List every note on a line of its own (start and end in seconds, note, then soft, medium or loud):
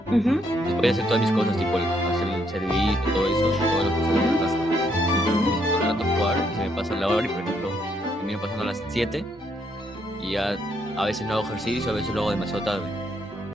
0.06 0.14 G1 medium
0.06 0.14 G2 medium
0.06 0.14 G3 medium
0.06 0.14 D4 medium
0.06 0.14 F4 medium
0.25 0.33 G1 medium
0.25 0.34 G2 medium
0.25 0.33 G3 medium
0.25 0.33 D4 medium
0.25 0.44 G4 medium
0.44 0.52 E2 loud
0.44 0.62 E3 loud
0.44 0.52 E4 medium
0.44 0.97 E4 medium
0.44 0.52 E5 loud
0.63 0.82 F2 medium
0.63 0.82 F3 medium
0.63 0.82 F4 medium
0.63 0.72 F5 medium
0.82 0.90 G2 medium
0.82 0.90 G3 medium
0.82 0.90 G4 medium
0.82 1.01 G5 medium
1.00 1.38 A2 medium
1.00 1.38 A3 loud
1.00 1.57 G4 medium
1.00 1.37 A4 medium
1.00 1.39 A5 loud
1.38 1.57 G2 medium
1.38 1.57 G3 medium
1.38 1.56 G4 medium
1.38 1.46 G5 loud
1.56 2.50 F2 loud
1.56 2.50 F3 medium
1.56 2.50 F4 medium
1.56 1.75 A4 medium
1.56 2.48 F5 loud
1.76 1.94 G4 medium
1.94 2.12 F4 medium
2.13 2.31 G4 medium
2.31 2.39 A4 medium
2.50 3.22 G4 medium
2.68 3.15 C2 loud
2.68 2.76 G4 loud
2.68 2.86 G5 loud
2.87 2.94 A4 medium
2.87 2.95 A5 loud
3.04 3.14 C4 medium
3.04 3.14 E4 medium
3.04 3.23 B4 loud
3.04 3.24 B5 loud
3.23 3.70 G1 loud
3.23 5.44 E4 loud
3.23 3.59 C5 loud
3.23 3.61 C6 loud
3.60 3.69 C4 medium
3.60 3.69 E4 medium
3.60 3.78 A4 medium
3.60 3.79 A5 loud
3.79 4.25 E2 loud
3.79 4.70 G4 loud
3.79 4.70 G5 loud
4.16 4.24 C4 medium
4.16 4.24 E4 medium
4.34 4.80 E2 loud
4.71 4.79 C4 medium
4.71 4.79 E4 medium
4.71 4.89 G4 loud
4.71 4.89 G5 loud
4.89 5.34 F2 loud
4.89 4.97 A4 loud
4.89 5.07 A5 loud
5.08 5.26 D5 loud
5.08 5.26 D6 loud
5.26 5.34 A3 medium
5.26 5.34 D4 medium
5.26 5.34 C5 medium
5.26 5.44 C6 loud
5.43 5.89 F2 loud
5.43 5.98 D4 medium
5.43 5.52 B4 loud
5.43 5.62 B5 loud
5.62 5.80 A4 loud
5.62 5.80 A5 loud
5.80 5.89 A3 medium
5.80 5.88 D4 medium
5.80 5.89 F4 medium
5.80 5.88 F5 loud
5.98 6.44 F2 loud
5.98 6.17 F4 loud
5.98 6.70 G4 loud
5.98 6.70 G5 loud
6.16 6.35 G4 medium
6.35 6.44 B3 medium
6.35 6.42 D4 medium
6.35 6.43 D4 medium
6.53 6.99 E2 medium
6.53 6.71 E4 medium
6.71 6.90 F4 medium
6.90 6.99 C4 medium
6.90 6.99 E4 medium
6.90 7.09 G4 medium
7.08 7.56 F2 medium
7.08 7.16 F4 loud
7.08 7.64 F4 medium
7.08 7.26 F5 loud
7.28 7.35 G4 medium
7.28 7.36 G5 loud
7.46 7.55 A3 medium
7.46 7.55 D4 medium
7.46 7.65 A4 medium
7.46 7.55 A5 medium
7.65 8.13 F#2 medium
7.65 8.23 D4 medium
7.65 7.85 B4 medium
7.65 7.84 B5 medium
7.83 8.03 G4 medium
7.83 8.04 G5 medium
8.03 8.13 C4 medium
8.03 8.13 D4 medium
8.03 8.23 A4 medium
8.03 8.12 A5 medium
8.23 8.72 G2 medium
8.23 8.81 D4 medium
8.23 9.11 B4 medium
8.23 8.80 D5 medium
8.62 8.71 B3 medium
8.62 8.71 D4 medium
8.81 9.30 D2 medium
8.81 8.99 D4 medium
9.00 9.20 E4 medium
9.20 9.39 F4 medium
9.39 10.48 C2 soft
9.39 9.92 C4 soft
9.39 9.92 E4 soft
9.39 9.48 G5 medium
9.59 9.77 C6 medium
9.79 9.97 E6 medium
9.95 10.52 A3 soft
9.95 10.52 A4 soft
9.95 10.48 E5 medium
9.95 10.33 C6 medium
10.34 10.41 C6 medium
10.51 11.63 D2 medium
10.51 11.05 B3 medium
10.51 11.62 G4 medium
10.51 11.07 G5 medium
10.51 10.70 B5 medium
10.70 10.89 A5 medium
10.89 11.08 F5 medium
11.07 11.14 B3 medium
11.07 11.63 G5 medium
11.07 11.63 A5 medium
11.26 11.45 C4 medium
11.44 11.63 D4 medium
11.63 12.18 E1 medium
11.63 12.18 E2 medium
11.63 12.74 C4 medium
11.63 12.18 G4 medium
11.63 12.18 G5 medium
11.63 11.82 E6 loud
11.81 11.89 D6 medium
12.01 12.19 C6 medium
12.19 12.75 F1 medium
12.19 12.75 F2 medium
12.19 12.75 F4 medium
12.19 12.75 F5 medium
12.19 12.56 A5 medium
12.57 12.76 D6 medium
12.75 13.31 G1 medium
12.75 13.31 G2 medium
12.75 13.32 C4 medium
12.75 13.32 E4 soft
12.75 13.53 E5 medium
12.75 13.32 C6 medium
13.32 13.53 G1 medium
13.32 13.53 G2 medium
13.32 13.53 B3 soft
13.32 13.53 G4 soft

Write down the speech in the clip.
Ujú, Después de hacer todas mis cosas, tipo el- hacer el servicio, todo eso, todos los que sales de la casa, me siento un rato a jugar y se me pasa la hora y, por ejemplo, termino pasando a las 7 y ya a veces no hago ejercicio, a veces lo hago demasiado tarde.